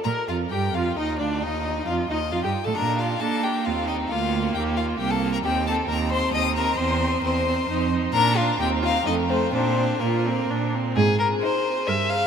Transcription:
0.04 0.14 A#2 medium
0.04 0.26 A#4 medium
0.04 0.27 A#4 medium
0.04 0.12 A#5 medium
0.28 0.51 F2 soft
0.28 0.37 F4 soft
0.28 0.37 F4 medium
0.28 0.36 F5 medium
0.51 0.74 G2 medium
0.51 0.60 G4 soft
0.51 0.74 G4 soft
0.51 0.76 G5 medium
0.74 0.97 F2 soft
0.74 0.98 F4 soft
0.74 0.84 F4 medium
0.74 0.97 F5 medium
0.96 1.21 D#2 medium
0.96 1.20 D#4 medium
0.96 1.19 D#4 medium
0.96 1.19 D#5 medium
1.19 1.44 D2 soft
1.19 1.44 D4 medium
1.19 1.44 D4 soft
1.19 1.44 D5 medium
1.42 1.87 D#2 medium
1.42 1.88 D#4 medium
1.42 1.86 D#4 medium
1.42 1.86 D#5 medium
1.86 2.09 F2 medium
1.86 2.09 F4 medium
1.86 1.97 F4 medium
1.86 1.95 F5 medium
2.10 2.34 D#2 soft
2.10 2.18 D#4 soft
2.10 2.19 D#4 medium
2.10 2.34 D#5 medium
2.32 2.44 F2 medium
2.32 2.43 F4 medium
2.32 2.37 F4 medium
2.32 2.44 F5 medium
2.43 2.52 G2 soft
2.43 2.51 G4 soft
2.43 2.52 G4 soft
2.43 2.66 G5 medium
2.64 2.71 A2 medium
2.64 2.76 A4 soft
2.64 2.79 A4 medium
2.64 2.76 A5 medium
2.75 3.19 A#2 medium
2.75 3.18 D4 soft
2.75 3.02 A#4 medium
2.75 2.97 A#5 medium
2.98 3.22 F4 medium
2.98 3.22 F5 medium
3.20 3.69 A#3 medium
3.20 3.65 D4 soft
3.20 3.46 A4 medium
3.20 3.45 A5 medium
3.43 3.68 G4 medium
3.43 3.67 G5 medium
3.65 4.11 D#2 soft
3.65 4.13 C4 soft
3.65 3.89 F4 medium
3.65 3.87 F5 medium
3.88 4.13 D#4 medium
3.88 3.96 D#5 medium
4.09 4.55 D2 medium
4.09 4.99 A#3 medium
4.09 4.55 F4 medium
4.09 4.54 F5 medium
4.55 5.00 D#2 medium
4.55 4.79 G4 medium
4.55 4.63 G5 medium
4.77 4.99 F4 medium
4.77 4.85 F5 medium
4.99 5.44 C2 medium
4.99 5.44 A#3 medium
4.99 5.12 G4 medium
4.99 5.12 G5 medium
5.10 5.32 A4 medium
5.10 5.33 A5 medium
5.33 5.37 A#4 medium
5.33 5.38 A#5 medium
5.44 5.84 D#2 medium
5.44 5.67 C4 medium
5.44 5.52 G4 medium
5.44 5.67 G5 medium
5.66 5.90 C4 medium
5.66 5.87 A4 medium
5.66 5.75 A5 medium
5.88 6.29 D#2 medium
5.88 6.12 C4 soft
5.88 5.96 A#4 medium
5.88 6.11 A#5 medium
6.10 6.34 C4 medium
6.10 6.33 C5 medium
6.10 6.33 C6 medium
6.34 6.73 D#2 medium
6.34 6.57 C4 medium
6.34 6.42 D#5 medium
6.34 6.55 D#6 medium
6.56 6.79 C4 medium
6.56 6.77 A#4 medium
6.56 6.79 A#5 medium
6.77 7.18 E2 medium
6.77 7.00 C4 medium
6.77 7.22 C5 medium
6.77 7.23 C6 medium
7.01 7.23 C4 medium
7.23 7.64 E2 medium
7.23 7.46 C4 medium
7.23 7.90 C5 medium
7.23 7.91 C6 medium
7.47 7.69 C4 medium
7.68 8.09 F2 medium
7.68 7.92 D#4 medium
7.93 8.14 D#4 medium
8.13 8.55 A#2 medium
8.13 8.37 D4 medium
8.13 8.38 A#4 medium
8.13 8.39 A#5 medium
8.37 8.60 D4 medium
8.37 8.58 F4 medium
8.37 8.61 F5 medium
8.59 9.02 D#2 medium
8.59 8.84 C4 medium
8.59 8.67 G4 medium
8.59 8.69 G5 medium
8.82 9.07 C4 soft
8.82 8.90 F4 medium
8.82 9.06 F5 medium
9.06 9.49 F2 medium
9.06 9.29 A3 medium
9.06 9.14 D#4 medium
9.06 9.15 D#5 medium
9.29 9.52 A3 soft
9.29 9.37 C4 medium
9.29 9.53 C5 medium
9.52 9.96 A#2 medium
9.52 10.01 C4 medium
9.52 9.77 D4 medium
9.52 10.02 C5 medium
9.78 10.01 D4 soft
10.00 10.44 A#2 medium
10.00 10.72 A#3 medium
10.00 10.28 F4 medium
10.00 10.73 A#4 medium
10.26 10.52 C4 medium
10.49 10.91 A#2 medium
10.49 10.76 D4 medium
10.75 10.97 C4 medium
10.96 11.33 G#2 medium
10.96 11.18 G#4 medium
11.20 11.28 A#4 medium
11.42 11.77 D#4 medium
11.42 11.88 C5 medium
11.42 11.77 G#5 medium
11.87 12.24 G2 medium
11.87 12.22 A#4 medium
11.87 12.11 E5 medium
11.87 12.21 C6 medium
12.10 12.27 F5 medium

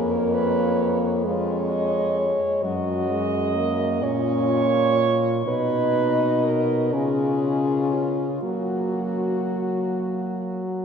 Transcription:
0.00 2.33 F2 medium
0.00 1.26 A#3 medium
0.00 0.13 G#4 medium
0.00 1.24 C#5 medium
0.11 0.35 A#4 medium
0.34 0.99 B4 loud
1.25 2.66 G#3 medium
1.25 1.73 F4 medium
1.25 2.61 C#5 medium
1.71 2.20 D#5 medium
2.19 2.65 C#5 medium
2.63 4.03 F#2 medium
2.63 3.09 F#3 medium
2.63 3.76 F#4 medium
2.63 4.05 D#5 medium
3.10 3.57 G#3 medium
3.55 4.05 A#3 medium
4.02 5.45 A#2 medium
4.02 5.19 C#4 medium
4.02 5.43 F4 medium
4.02 5.47 C#5 loud
5.45 6.94 B2 medium
5.45 6.95 D#4 medium
5.45 6.47 B4 loud
5.45 6.95 D#5 medium
6.45 6.95 A#4 medium
6.92 8.42 C#3 medium
6.92 8.42 C#4 medium
6.92 8.43 F4 medium
6.92 7.96 G#4 loud
7.94 8.45 F4 medium
8.42 10.85 F#3 medium
8.42 10.64 A#3 medium
8.42 9.94 F#4 medium
8.42 10.85 F#4 medium

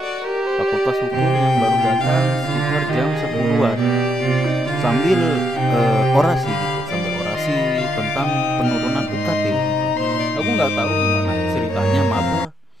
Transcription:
0.00 0.26 F#4 medium
0.00 0.24 D5 medium
0.24 1.12 G4 loud
0.24 0.48 A#4 medium
0.46 0.70 C5 medium
0.68 0.92 D5 medium
0.91 1.11 D#5 medium
1.12 1.58 C3 medium
1.12 1.34 G4 medium
1.12 2.02 G5 medium
1.35 1.43 G#4 medium
1.56 2.00 A#2 medium
1.56 1.78 G4 medium
1.79 2.01 F4 medium
2.00 2.44 C3 medium
2.00 2.44 D#4 medium
2.00 2.90 F5 medium
2.45 2.88 D3 medium
2.45 2.91 F4 medium
2.89 3.32 D#3 medium
2.89 3.11 G4 medium
2.89 3.77 D#5 medium
3.12 3.34 G#4 medium
3.33 3.77 A#2 medium
3.33 3.57 A#4 medium
3.55 3.77 G#4 medium
3.77 4.21 B2 medium
3.77 4.21 G4 medium
3.77 4.69 D5 medium
4.22 4.66 C3 medium
4.22 4.45 F4 medium
4.44 4.66 D#4 medium
4.66 5.10 D3 medium
4.66 4.74 F4 medium
4.66 5.57 F5 medium
4.89 5.13 G4 medium
5.11 5.55 B2 medium
5.11 5.35 G#4 medium
5.33 5.57 G4 medium
5.56 6.43 C3 medium
5.56 5.77 D#4 medium
5.56 6.45 G5 medium
5.78 5.86 F4 medium
6.01 6.24 G4 medium
6.23 6.45 G#4 medium
6.45 6.86 D3 medium
6.45 6.91 G4 medium
6.45 6.86 F5 medium
6.45 6.86 B5 medium
6.89 7.33 F3 medium
6.89 8.21 F4 medium
6.89 7.36 D5 medium
6.89 7.35 D6 medium
7.34 7.77 D#3 medium
7.34 7.80 D#5 medium
7.34 7.58 C6 medium
7.56 7.77 B5 medium
7.78 8.23 D3 medium
7.78 8.24 F5 medium
7.78 7.99 C6 medium
8.00 8.23 D6 medium
8.22 8.67 C3 medium
8.22 9.08 D#4 medium
8.22 8.68 G5 medium
8.22 8.65 D#6 medium
8.65 9.09 A#2 medium
8.65 9.10 D5 medium
8.65 9.08 F6 medium
9.10 9.55 G#2 medium
9.10 11.66 D#4 medium
9.10 9.96 D#5 medium
9.10 9.53 C6 medium
9.53 9.96 C3 medium
9.53 9.98 A#5 medium
9.97 10.40 A#2 medium
9.97 10.19 C5 medium
9.97 10.40 C6 medium
10.20 10.28 D5 medium
10.40 10.85 G#2 medium
10.40 10.64 D#5 medium
10.40 10.86 D6 medium
10.63 10.84 C5 medium
10.84 11.29 G2 medium
10.84 11.69 A#4 medium
10.84 11.27 D#6 medium
11.27 11.69 F2 medium
11.27 11.70 A#5 medium
11.70 12.13 G2 medium
11.70 12.16 A#3 medium
11.70 12.13 C#5 medium
11.70 12.45 A#5 medium
12.13 12.45 F2 medium
12.13 12.36 C4 medium
12.13 12.45 F5 medium
12.36 12.44 C#4 medium

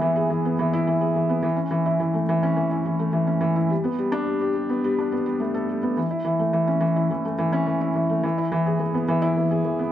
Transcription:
0.00 0.30 E3 loud
0.00 0.45 B3 medium
0.00 0.73 E4 medium
0.00 0.16 G#4 medium
0.16 0.30 G#4 medium
0.30 0.44 E3 medium
0.45 0.53 B3 medium
0.59 0.73 E3 loud
0.73 0.87 E4 loud
0.87 0.95 E3 medium
1.01 1.09 G#4 medium
1.16 1.29 E3 medium
1.30 1.38 B3 medium
1.43 1.57 E3 loud
1.56 1.71 C#4 medium
1.71 1.85 E3 loud
1.86 2.00 E4 medium
2.00 2.14 E3 medium
2.14 2.23 A3 medium
2.29 2.42 E3 loud
2.43 2.57 C#4 loud
2.56 2.65 E3 medium
2.71 2.79 E4 medium
2.85 2.99 E3 medium
2.99 3.08 A3 medium
3.13 3.27 E3 medium
3.27 3.41 C#4 medium
3.41 3.55 E3 loud
3.56 3.70 E4 medium
3.70 3.84 G3 medium
3.84 3.93 B3 medium
3.99 4.12 G3 medium
4.12 4.26 D4 loud
4.27 4.35 G3 medium
4.41 4.49 G4 medium
4.56 4.69 G3 medium
4.69 4.78 B3 medium
4.84 4.98 G3 loud
4.99 5.12 D4 medium
5.12 5.26 B3 medium
5.26 5.40 G3 medium
5.40 5.54 A3 medium
5.54 5.68 A4 medium
5.69 5.77 G3 medium
5.83 5.91 B3 medium
5.97 6.05 E3 medium
6.11 6.19 E4 medium
6.25 6.38 E3 medium
6.39 6.48 A3 medium
6.53 6.67 E3 medium
6.67 6.81 C#4 medium
6.81 6.95 E3 loud
6.96 7.10 E4 medium
7.11 7.24 E3 medium
7.25 7.33 A3 medium
7.38 7.52 E3 loud
7.52 7.66 C#4 loud
7.67 7.75 E3 medium
7.81 7.89 E4 medium
7.95 8.09 E3 medium
8.09 8.18 A3 medium
8.23 8.37 E3 loud
8.38 8.51 E4 medium
8.52 8.65 E3 loud
8.66 8.80 G#4 medium
8.79 8.93 E3 medium
8.94 9.02 B3 medium
9.08 9.22 E3 loud
9.22 9.36 E4 loud
9.37 9.45 E3 medium
9.51 9.59 G#4 medium
9.64 9.78 E3 medium
9.79 9.87 B3 medium

